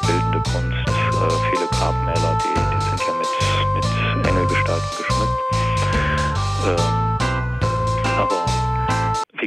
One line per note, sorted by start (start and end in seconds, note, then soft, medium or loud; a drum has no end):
0.03 0.41 A1 loud
0.03 0.43 A4 loud
0.03 closed hi-hat loud
0.45 0.84 B1 medium
0.45 0.84 B4 medium
0.45 closed hi-hat medium
0.84 1.48 A1 loud
0.84 0.89 D5 medium
0.84 kick loud
0.84 cross-stick loud
0.89 1.57 C5 loud
0.89 closed hi-hat medium
1.12 closed hi-hat medium
1.29 closed hi-hat medium
1.55 2.95 A4 loud
1.55 closed hi-hat medium
1.72 2.10 B1 loud
1.72 closed hi-hat loud
2.14 2.36 A1 medium
2.14 closed hi-hat medium
2.39 closed hi-hat medium
2.55 2.94 G1 medium
2.55 kick loud
2.55 cross-stick loud
2.55 closed hi-hat medium
2.80 closed hi-hat medium
2.97 3.85 C5 loud
2.97 closed hi-hat medium
3.23 closed hi-hat medium
3.40 3.79 G1 loud
3.40 closed hi-hat loud
3.82 4.21 A1 medium
3.82 4.27 D5 medium
3.82 closed hi-hat medium
4.24 4.85 G1 medium
4.24 4.65 C5 loud
4.24 kick loud
4.24 cross-stick loud
4.24 closed hi-hat medium
4.48 closed hi-hat medium
4.66 5.11 D5 medium
4.66 open hi-hat medium
4.91 closed hi-hat medium
5.09 5.32 B1 medium
5.09 6.33 C5 loud
5.09 closed hi-hat loud
5.51 5.73 A1 medium
5.51 closed hi-hat medium
5.76 5.92 G1 medium
5.76 closed hi-hat medium
5.92 6.31 D2 loud
5.92 kick loud
5.92 cross-stick loud
5.92 closed hi-hat medium
6.17 closed hi-hat medium
6.30 6.36 A4 medium
6.35 6.73 G1 medium
6.35 6.79 G4 medium
6.35 open hi-hat medium
6.61 closed hi-hat medium
6.77 7.16 A1 loud
6.77 7.16 A4 loud
6.77 closed hi-hat loud
7.20 7.58 B1 medium
7.20 7.37 C4 medium
7.20 7.37 E4 medium
7.20 7.38 G4 medium
7.20 7.63 B4 medium
7.20 7.38 C5 medium
7.20 closed hi-hat medium
7.62 8.22 A1 loud
7.62 8.31 C5 loud
7.62 kick loud
7.62 cross-stick loud
7.62 closed hi-hat medium
7.87 closed hi-hat medium
8.04 8.21 C4 medium
8.04 8.22 E4 medium
8.04 8.22 G4 loud
8.04 8.22 C5 medium
8.04 cross-stick medium
8.04 closed hi-hat medium
8.30 9.24 A4 loud
8.30 closed hi-hat soft
8.47 8.84 B1 loud
8.47 closed hi-hat loud
8.88 9.11 A1 medium
8.88 9.05 C4 medium
8.88 9.05 E4 medium
8.88 9.06 G4 medium
8.88 9.06 C5 medium
8.88 closed hi-hat medium
9.14 closed hi-hat medium